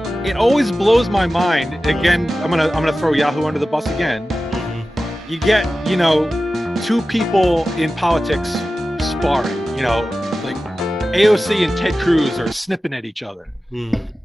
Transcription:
<<
  \new Staff \with { instrumentName = "Alto saxophone" } { \time 4/4 \key bes \major \tempo 4 = 134 g8 f2. r8 | g8 bes8 c'8. d'8. ees'8 c'8. bes16 | a4. r2 r8 | r8 d'4. f'4. r8 |
r2 d'8 f'4. | ees'8 f'8 g'4 bes'8 d''8 r4 | r8 c''4 a'4 g'8 f'4 | }
  \new Staff \with { instrumentName = "Grand piano" } { \time 4/4 \key bes \major << { r2 r8 bes''8 f''4 | r1 | r1 | r1 |
r1 | r1 | r1 | } \\ { <bes d' f'>8 r8 <bes d' f'>8 r8 <bes d' f'>8 r8 <bes d' f'>8 r8 | <bes ees' g'>8 r8 <bes ees' g'>8 r8 <bes ees' g'>8 r8 <bes ees' g'>8 r8 | r8 <a c' f'>8 r8 <a c' f'>8 <bes d' f'>8 r8 <bes d'>8 r8 | <bes d' f'>8 r8 <bes d' f'>8 r8 <bes d' f'>8 r8 <bes d' g'>8 r8 |
<bes d' f'>8 r8 <bes d' f'>8 r8 <bes d' f'>8 r8 <bes d' f'>8 r8 | <bes ees' g'>8 r8 <bes ees' f'>8 r8 <bes ees' g'>8 r8 <bes ees' g'>8 r8 | <c' f' a'>8 r8 <c' f' a'>8 r8 <c' f' a'>8 r8 <c' f' a'>8 r8 | } >> }
  \new Staff \with { instrumentName = "Picked electric bass" } { \clef bass \time 4/4 \key bes \major bes,,8 d,8 d,8 bes,,8 bes,8 f,8. r16 d,16 e,16 | ees,8 g,8 g,8 ees,8 ees8 bes,,8. r16 g,,16 ges,16 | r8 f,,8 r8 f,,8 bes,,8 r8 bes,,8 r8 | bes,,8 d,8 d,8 bes,,8. r16 bes,16 f,8 r16 d,16 ces,16 |
bes,,8 d,8 d,8 bes,,8 bes,8 f,4 d,8 | ees,8 g,8 g,8 ees,4 g,8. r16 d,16 ges,16 | f,8 a,8 a,8 f,8 f8 c,8. r16 a,,16 ces,16 | }
  \new DrumStaff \with { instrumentName = "Drums" } \drummode { \time 4/4 hh8 <hh bd>8 <hh sn>8 hh16 hh16 <hh bd>8 <hh bd>16 sn16 <hh sn>8 hh8 | <hh bd>8 <hh bd>8 <hh sn>8 hh16 hh16 <hh bd>8 hh8 <hh sn>8 hh8 | r8 <cymc bd sn>8 r8 <bd sn>8 <bd sn>4 <cymc bd sn>4 | <cymc bd>8 <hh bd>8 <hh sn>8 hh8 <hh bd>8 <hh sn>8 <hh sn>8 hh8 |
hh8 <hh bd>16 sn16 <hh sn>8 hh8 <hh bd>8 <hh bd>16 <hh sn>16 <hh sn>8 hh8 | <hh bd>8 <hh bd>16 sn16 <hh sn>8 hh16 hh16 <hh bd>8 hh16 <hh sn>16 <hh sn>8 hh8 | hh8 <hh bd>8 <hh sn>8 hh16 hh16 <hh bd>8 <hh bd sn>16 sn16 r16 sn8 sn16 | }
>>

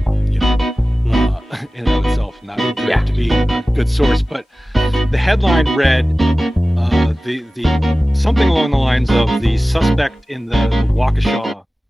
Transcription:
<<
  \new Staff \with { instrumentName = "Clean electric guitar" } { \time 4/4 \key gis \dorian \tempo 4 = 83 r8 <b dis' fis' b'>16 <b dis' fis' b'>16 r8 <b dis' fis' b'>16 r8. <b dis' fis' b'>16 <b dis' fis' b'>16 r8 <b dis' fis' b'>16 <b dis' fis' b'>16 | r8 <b dis' fis' b'>16 <b dis' fis' b'>16 r8 <b dis' fis' b'>16 r8. <b dis' fis' b'>16 <b dis' fis' b'>16 r8 <b dis' fis' b'>16 <b dis' fis' b'>16 | r8 <ais cis' fis' ais'>16 <ais cis' fis' ais'>16 r8 <ais cis' fis' ais'>16 r8. <ais cis' fis' ais'>16 <ais cis' fis' ais'>16 r8 <ais cis' fis' ais'>16 <ais cis' fis' ais'>16 | r8 <gis cis' eis' ais'>16 <gis cis' eis' ais'>16 r8 <gis cis' eis' ais'>16 r8. <gis cis' eis' ais'>16 <gis cis' eis' ais'>16 r8 <gis cis' eis' ais'>16 <gis cis' eis' ais'>16 | }
  \new Staff \with { instrumentName = "Fingered electric bass" } { \clef bass \time 4/4 \key gis \dorian gis,,8 gis,,16 r16 ais,,8 gis,,16 r8. gis,,8 r4 | gis,,8 gis,,16 r16 ais,,8 gis,,16 r8. gis,,8 b,,8. r16 | dis,8 dis,16 r16 eis,8 dis,16 r8. dis,8 cis,8. r16 | ais,,8 ais,,16 r16 b,,8 ais,,16 r8. ais,,8 gis,,8 r8 | }
>>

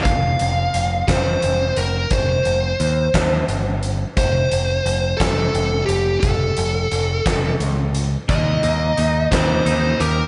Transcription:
<<
  \new Staff \with { instrumentName = "Lead electric guitar" } { \time 6/8 \key f \mixolydian \tempo 4. = 58 f''4. c''4 bes'8 | c''2 r4 | c''4. a'4 g'8 | a'2 r4 |
ees''4. c''4 bes'8 | }
  \new Staff \with { instrumentName = "Clean electric guitar" } { \time 6/8 \key f \mixolydian r2. | r2. | r2. | r2. |
ees8 bes8 ees'8 g8 ees'8 g'8 | }
  \new Staff \with { instrumentName = "Overdriven electric guitar" } { \time 6/8 \key f \mixolydian r2. | r2. | r2. | r2. |
<ees bes ees'>8 <ees bes>8 <ees bes>8 <ees bes ees'>4 <ees bes>8 | }
  \new Staff \with { instrumentName = "Picked electric bass" } { \clef bass \time 6/8 \key f \mixolydian f,,8 f,,8 f,,8 f,,8 f,,8 f,,8 | f,,8 f,,8 ees,8 ees,8 g,,4 | f,,8 f,,8 f,,8 f,,8 f,,8 f,,8 | f,,8 f,,8 f,,8 f,,8 cis,4 |
ees,8 ees,8 ees,8 ees,8 ees,8 ees,8 | }
  \new DrumStaff \with { instrumentName = "Drums" } \drummode { \time 6/8 <hh bd>8 hh8 hh8 <hh bd sn>8 hh8 hh8 | <hh bd>8 hh8 hh8 <hh bd sn>8 hh8 hh8 | <hh bd>8 hh8 hh8 <hh bd sn>8 hh8 hh8 | <hh bd>8 hh8 hh8 <hh bd sn>8 hh8 hh8 |
<hh bd>8 hh8 hh8 <hh bd sn>8 hh8 hh8 | }
>>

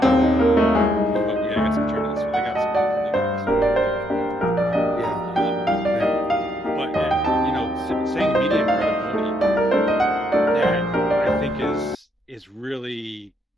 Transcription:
\new Staff \with { instrumentName = "Upright piano" } { \time 2/4 \key g \minor \tempo 4 = 95 << { c'8 bes16 a16 aes4 | a4 fis''16 ees''16 d''8 | c''8 bes'16 d''16 c''4 | bes'16 d''16 ees''8 bes''8 g''8 |
f''16 d''16 ees''8 f''4 | ees''16 g''16 a''8 g''8 r8 | ees''16 c''16 d''16 f''16 ees''4 | d''16 bes'16 c''16 ees''16 fis''8 d''16 bes'16 |
c''8 bes'16 d''16 c''8 a'8 | } \\ { <ees,, ees,>16 ees'16 bes'16 ees''16 c,16 ees'16 c''16 ees''16 | d,16 d'16 a'16 d''8 a''16 fis''16 d''16 | g,8 <bes d' g'>4 <bes d' g'>8 | bes,,8 <bes d' g'>4 <bes d' g'>8 |
c,8 <bes ees' g'>4 <bes ees' g'>8 | ees,8 <c' ees' g'>4 <c' ees' g'>8 | c,8 <a ees' a'>4 <a ees' a'>8 | c,8 <a d' a'>4 <a d' a'>8 |
bes,,8 <bes d' g'>8 d,8 <a d' fis'>8 | } >> }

